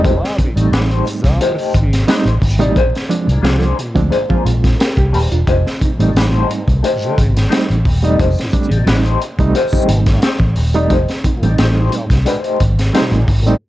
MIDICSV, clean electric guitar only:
0, 0, Header, 1, 3, 480
1, 0, Start_track
1, 0, Tempo, 678733
1, 32, Time_signature, 4, 2, 24, 8
1, 9607, End_track
2, 0, Start_track
2, 0, Title_t, "Clean electric guitar"
2, 0, Program_c, 0, 27
2, 21, Note_on_c, 0, 57, 70
2, 28, Note_on_c, 0, 63, 77
2, 32, Note_on_c, 0, 67, 90
2, 36, Note_on_c, 0, 72, 77
2, 130, Note_off_c, 0, 57, 0
2, 133, Note_off_c, 0, 63, 0
2, 135, Note_off_c, 0, 67, 0
2, 137, Note_off_c, 0, 72, 0
2, 392, Note_on_c, 0, 74, 67
2, 398, Note_on_c, 0, 67, 57
2, 402, Note_on_c, 0, 63, 59
2, 408, Note_on_c, 0, 57, 56
2, 467, Note_off_c, 0, 74, 0
2, 470, Note_off_c, 0, 67, 0
2, 472, Note_off_c, 0, 63, 0
2, 475, Note_off_c, 0, 57, 0
2, 512, Note_on_c, 0, 56, 77
2, 516, Note_on_c, 0, 62, 84
2, 522, Note_on_c, 0, 66, 86
2, 527, Note_on_c, 0, 71, 96
2, 604, Note_off_c, 0, 56, 0
2, 604, Note_on_c, 0, 57, 77
2, 608, Note_off_c, 0, 62, 0
2, 608, Note_on_c, 0, 63, 84
2, 614, Note_off_c, 0, 66, 0
2, 614, Note_on_c, 0, 67, 86
2, 619, Note_off_c, 0, 71, 0
2, 619, Note_on_c, 0, 72, 96
2, 733, Note_off_c, 0, 57, 0
2, 735, Note_off_c, 0, 63, 0
2, 738, Note_off_c, 0, 67, 0
2, 741, Note_off_c, 0, 72, 0
2, 992, Note_on_c, 0, 57, 77
2, 998, Note_on_c, 0, 63, 72
2, 1002, Note_on_c, 0, 67, 89
2, 1006, Note_on_c, 0, 72, 95
2, 1213, Note_off_c, 0, 57, 0
2, 1216, Note_off_c, 0, 63, 0
2, 1218, Note_off_c, 0, 67, 0
2, 1220, Note_off_c, 0, 72, 0
2, 1476, Note_on_c, 0, 57, 88
2, 1480, Note_on_c, 0, 63, 92
2, 1484, Note_on_c, 0, 67, 85
2, 1487, Note_on_c, 0, 72, 87
2, 1621, Note_off_c, 0, 57, 0
2, 1623, Note_off_c, 0, 63, 0
2, 1625, Note_off_c, 0, 67, 0
2, 1627, Note_off_c, 0, 72, 0
2, 1842, Note_on_c, 0, 74, 68
2, 1843, Note_on_c, 0, 67, 62
2, 1848, Note_on_c, 0, 63, 51
2, 1853, Note_on_c, 0, 57, 53
2, 1911, Note_off_c, 0, 67, 0
2, 1911, Note_off_c, 0, 74, 0
2, 1914, Note_off_c, 0, 63, 0
2, 1916, Note_off_c, 0, 57, 0
2, 1951, Note_on_c, 0, 58, 90
2, 1957, Note_on_c, 0, 62, 74
2, 1961, Note_on_c, 0, 72, 94
2, 1963, Note_on_c, 0, 68, 85
2, 2053, Note_off_c, 0, 58, 0
2, 2056, Note_off_c, 0, 62, 0
2, 2058, Note_off_c, 0, 72, 0
2, 2060, Note_off_c, 0, 68, 0
2, 2314, Note_on_c, 0, 74, 66
2, 2319, Note_on_c, 0, 62, 51
2, 2319, Note_on_c, 0, 68, 58
2, 2328, Note_on_c, 0, 58, 46
2, 2387, Note_off_c, 0, 74, 0
2, 2389, Note_off_c, 0, 62, 0
2, 2389, Note_off_c, 0, 68, 0
2, 2394, Note_off_c, 0, 58, 0
2, 2417, Note_on_c, 0, 58, 79
2, 2423, Note_on_c, 0, 62, 94
2, 2426, Note_on_c, 0, 68, 96
2, 2432, Note_on_c, 0, 72, 94
2, 2645, Note_off_c, 0, 58, 0
2, 2648, Note_off_c, 0, 62, 0
2, 2650, Note_off_c, 0, 68, 0
2, 2653, Note_off_c, 0, 72, 0
2, 2901, Note_on_c, 0, 58, 82
2, 2909, Note_on_c, 0, 62, 87
2, 2910, Note_on_c, 0, 68, 105
2, 2913, Note_on_c, 0, 72, 96
2, 3127, Note_off_c, 0, 58, 0
2, 3131, Note_off_c, 0, 62, 0
2, 3132, Note_off_c, 0, 68, 0
2, 3133, Note_off_c, 0, 72, 0
2, 3625, Note_on_c, 0, 58, 73
2, 3629, Note_on_c, 0, 62, 73
2, 3633, Note_on_c, 0, 68, 80
2, 3642, Note_on_c, 0, 72, 72
2, 3751, Note_off_c, 0, 72, 0
2, 3753, Note_off_c, 0, 68, 0
2, 3759, Note_off_c, 0, 62, 0
2, 3776, Note_off_c, 0, 58, 0
2, 3868, Note_on_c, 0, 57, 73
2, 3874, Note_on_c, 0, 63, 86
2, 3878, Note_on_c, 0, 67, 88
2, 3880, Note_on_c, 0, 72, 87
2, 3972, Note_off_c, 0, 57, 0
2, 3975, Note_off_c, 0, 63, 0
2, 3977, Note_off_c, 0, 67, 0
2, 3978, Note_off_c, 0, 72, 0
2, 4247, Note_on_c, 0, 74, 61
2, 4251, Note_on_c, 0, 67, 64
2, 4253, Note_on_c, 0, 63, 58
2, 4258, Note_on_c, 0, 57, 55
2, 4313, Note_off_c, 0, 74, 0
2, 4315, Note_off_c, 0, 67, 0
2, 4316, Note_off_c, 0, 63, 0
2, 4319, Note_off_c, 0, 57, 0
2, 4362, Note_on_c, 0, 56, 88
2, 4364, Note_on_c, 0, 62, 97
2, 4367, Note_on_c, 0, 66, 92
2, 4371, Note_on_c, 0, 71, 94
2, 4454, Note_off_c, 0, 56, 0
2, 4454, Note_on_c, 0, 57, 88
2, 4456, Note_off_c, 0, 62, 0
2, 4456, Note_off_c, 0, 71, 0
2, 4456, Note_on_c, 0, 63, 97
2, 4456, Note_on_c, 0, 72, 94
2, 4459, Note_off_c, 0, 66, 0
2, 4459, Note_on_c, 0, 67, 92
2, 4578, Note_off_c, 0, 57, 0
2, 4579, Note_off_c, 0, 63, 0
2, 4580, Note_off_c, 0, 67, 0
2, 4583, Note_off_c, 0, 72, 0
2, 4827, Note_on_c, 0, 57, 90
2, 4834, Note_on_c, 0, 67, 94
2, 4836, Note_on_c, 0, 63, 80
2, 4844, Note_on_c, 0, 72, 89
2, 5051, Note_off_c, 0, 57, 0
2, 5054, Note_off_c, 0, 67, 0
2, 5055, Note_off_c, 0, 63, 0
2, 5059, Note_off_c, 0, 72, 0
2, 5297, Note_on_c, 0, 57, 81
2, 5306, Note_on_c, 0, 63, 96
2, 5308, Note_on_c, 0, 67, 99
2, 5311, Note_on_c, 0, 72, 106
2, 5407, Note_off_c, 0, 57, 0
2, 5412, Note_off_c, 0, 63, 0
2, 5412, Note_off_c, 0, 67, 0
2, 5414, Note_off_c, 0, 72, 0
2, 5677, Note_on_c, 0, 74, 55
2, 5686, Note_on_c, 0, 67, 48
2, 5690, Note_on_c, 0, 57, 48
2, 5691, Note_on_c, 0, 63, 52
2, 5749, Note_off_c, 0, 74, 0
2, 5753, Note_off_c, 0, 67, 0
2, 5755, Note_off_c, 0, 57, 0
2, 5756, Note_off_c, 0, 63, 0
2, 5788, Note_on_c, 0, 57, 81
2, 5792, Note_on_c, 0, 63, 84
2, 5797, Note_on_c, 0, 67, 89
2, 5803, Note_on_c, 0, 72, 81
2, 5893, Note_off_c, 0, 57, 0
2, 5894, Note_off_c, 0, 63, 0
2, 5897, Note_off_c, 0, 67, 0
2, 5900, Note_off_c, 0, 72, 0
2, 6158, Note_on_c, 0, 74, 68
2, 6164, Note_on_c, 0, 63, 53
2, 6164, Note_on_c, 0, 67, 58
2, 6174, Note_on_c, 0, 57, 48
2, 6230, Note_off_c, 0, 74, 0
2, 6232, Note_off_c, 0, 67, 0
2, 6233, Note_off_c, 0, 63, 0
2, 6238, Note_off_c, 0, 57, 0
2, 6274, Note_on_c, 0, 56, 82
2, 6275, Note_on_c, 0, 62, 94
2, 6279, Note_on_c, 0, 66, 99
2, 6282, Note_on_c, 0, 71, 85
2, 6366, Note_off_c, 0, 56, 0
2, 6366, Note_on_c, 0, 57, 82
2, 6367, Note_off_c, 0, 62, 0
2, 6367, Note_on_c, 0, 63, 94
2, 6371, Note_off_c, 0, 66, 0
2, 6371, Note_on_c, 0, 67, 99
2, 6374, Note_off_c, 0, 71, 0
2, 6374, Note_on_c, 0, 72, 85
2, 6494, Note_off_c, 0, 57, 0
2, 6495, Note_off_c, 0, 63, 0
2, 6497, Note_off_c, 0, 67, 0
2, 6499, Note_off_c, 0, 72, 0
2, 6750, Note_on_c, 0, 57, 89
2, 6754, Note_on_c, 0, 63, 105
2, 6756, Note_on_c, 0, 67, 90
2, 6759, Note_on_c, 0, 72, 93
2, 6973, Note_off_c, 0, 57, 0
2, 6975, Note_off_c, 0, 63, 0
2, 6976, Note_off_c, 0, 67, 0
2, 6977, Note_off_c, 0, 72, 0
2, 7235, Note_on_c, 0, 57, 86
2, 7237, Note_on_c, 0, 63, 86
2, 7244, Note_on_c, 0, 67, 81
2, 7247, Note_on_c, 0, 72, 84
2, 7337, Note_off_c, 0, 57, 0
2, 7338, Note_off_c, 0, 63, 0
2, 7341, Note_off_c, 0, 67, 0
2, 7343, Note_off_c, 0, 72, 0
2, 7609, Note_on_c, 0, 74, 56
2, 7611, Note_on_c, 0, 67, 54
2, 7616, Note_on_c, 0, 63, 52
2, 7618, Note_on_c, 0, 57, 45
2, 7676, Note_off_c, 0, 74, 0
2, 7677, Note_off_c, 0, 67, 0
2, 7679, Note_off_c, 0, 63, 0
2, 7680, Note_off_c, 0, 57, 0
2, 7715, Note_on_c, 0, 57, 79
2, 7719, Note_on_c, 0, 63, 72
2, 7719, Note_on_c, 0, 67, 92
2, 7727, Note_on_c, 0, 72, 76
2, 7817, Note_off_c, 0, 57, 0
2, 7819, Note_off_c, 0, 63, 0
2, 7819, Note_off_c, 0, 67, 0
2, 7823, Note_off_c, 0, 72, 0
2, 8084, Note_on_c, 0, 74, 60
2, 8085, Note_on_c, 0, 67, 54
2, 8091, Note_on_c, 0, 63, 54
2, 8095, Note_on_c, 0, 57, 47
2, 8154, Note_off_c, 0, 67, 0
2, 8154, Note_off_c, 0, 74, 0
2, 8157, Note_off_c, 0, 63, 0
2, 8159, Note_off_c, 0, 57, 0
2, 8191, Note_on_c, 0, 57, 82
2, 8201, Note_on_c, 0, 63, 81
2, 8201, Note_on_c, 0, 67, 91
2, 8206, Note_on_c, 0, 72, 82
2, 8414, Note_off_c, 0, 57, 0
2, 8419, Note_off_c, 0, 63, 0
2, 8419, Note_off_c, 0, 67, 0
2, 8422, Note_off_c, 0, 72, 0
2, 8666, Note_on_c, 0, 56, 82
2, 8671, Note_on_c, 0, 62, 88
2, 8674, Note_on_c, 0, 66, 85
2, 8681, Note_on_c, 0, 71, 102
2, 8758, Note_off_c, 0, 56, 0
2, 8758, Note_on_c, 0, 57, 82
2, 8763, Note_off_c, 0, 62, 0
2, 8763, Note_on_c, 0, 63, 88
2, 8766, Note_off_c, 0, 66, 0
2, 8766, Note_on_c, 0, 67, 85
2, 8773, Note_off_c, 0, 71, 0
2, 8773, Note_on_c, 0, 72, 102
2, 8892, Note_off_c, 0, 57, 0
2, 8894, Note_off_c, 0, 63, 0
2, 8896, Note_off_c, 0, 67, 0
2, 8900, Note_off_c, 0, 72, 0
2, 9143, Note_on_c, 0, 57, 82
2, 9152, Note_on_c, 0, 67, 89
2, 9153, Note_on_c, 0, 63, 76
2, 9159, Note_on_c, 0, 72, 101
2, 9252, Note_off_c, 0, 57, 0
2, 9256, Note_off_c, 0, 67, 0
2, 9257, Note_off_c, 0, 63, 0
2, 9260, Note_off_c, 0, 72, 0
2, 9517, Note_on_c, 0, 74, 54
2, 9527, Note_on_c, 0, 67, 53
2, 9532, Note_on_c, 0, 63, 52
2, 9533, Note_on_c, 0, 57, 46
2, 9591, Note_off_c, 0, 74, 0
2, 9596, Note_off_c, 0, 67, 0
2, 9598, Note_off_c, 0, 63, 0
2, 9599, Note_off_c, 0, 57, 0
2, 9607, End_track
3, 0, Start_track
3, 0, Title_t, "Muted clean electric guitar strokes"
3, 271, Note_on_c, 9, 29, 38
3, 342, Note_off_c, 9, 29, 0
3, 756, Note_on_c, 9, 29, 39
3, 827, Note_off_c, 9, 29, 0
3, 890, Note_on_c, 9, 29, 42
3, 960, Note_off_c, 9, 29, 0
3, 1244, Note_on_c, 9, 29, 54
3, 1315, Note_off_c, 9, 29, 0
3, 1369, Note_on_c, 9, 29, 47
3, 1440, Note_off_c, 9, 29, 0
3, 1718, Note_on_c, 9, 29, 43
3, 1788, Note_off_c, 9, 29, 0
3, 2187, Note_on_c, 9, 29, 46
3, 2257, Note_off_c, 9, 29, 0
3, 2671, Note_on_c, 9, 29, 39
3, 2741, Note_off_c, 9, 29, 0
3, 2793, Note_on_c, 9, 29, 42
3, 2864, Note_off_c, 9, 29, 0
3, 3141, Note_on_c, 9, 29, 37
3, 3212, Note_off_c, 9, 29, 0
3, 3265, Note_on_c, 9, 29, 43
3, 3336, Note_off_c, 9, 29, 0
3, 3517, Note_on_c, 9, 29, 41
3, 3587, Note_off_c, 9, 29, 0
3, 3760, Note_on_c, 9, 29, 41
3, 3830, Note_off_c, 9, 29, 0
3, 4108, Note_on_c, 9, 29, 40
3, 4178, Note_off_c, 9, 29, 0
3, 4591, Note_on_c, 9, 29, 35
3, 4661, Note_off_c, 9, 29, 0
3, 4722, Note_on_c, 9, 29, 39
3, 4793, Note_off_c, 9, 29, 0
3, 5076, Note_on_c, 9, 29, 53
3, 5147, Note_off_c, 9, 29, 0
3, 5194, Note_on_c, 9, 29, 45
3, 5265, Note_off_c, 9, 29, 0
3, 5557, Note_on_c, 9, 29, 47
3, 5627, Note_off_c, 9, 29, 0
3, 6034, Note_on_c, 9, 29, 48
3, 6105, Note_off_c, 9, 29, 0
3, 6519, Note_on_c, 9, 29, 38
3, 6590, Note_off_c, 9, 29, 0
3, 6641, Note_on_c, 9, 29, 45
3, 6712, Note_off_c, 9, 29, 0
3, 6994, Note_on_c, 9, 29, 51
3, 7064, Note_off_c, 9, 29, 0
3, 7126, Note_on_c, 9, 29, 54
3, 7197, Note_off_c, 9, 29, 0
3, 7476, Note_on_c, 9, 29, 45
3, 7547, Note_off_c, 9, 29, 0
3, 7955, Note_on_c, 9, 29, 44
3, 8026, Note_off_c, 9, 29, 0
3, 8444, Note_on_c, 9, 29, 43
3, 8514, Note_off_c, 9, 29, 0
3, 8563, Note_on_c, 9, 29, 47
3, 8633, Note_off_c, 9, 29, 0
3, 8913, Note_on_c, 9, 29, 39
3, 8984, Note_off_c, 9, 29, 0
3, 9037, Note_on_c, 9, 29, 46
3, 9107, Note_off_c, 9, 29, 0
3, 9390, Note_on_c, 9, 29, 44
3, 9460, Note_off_c, 9, 29, 0
3, 9607, End_track
0, 0, End_of_file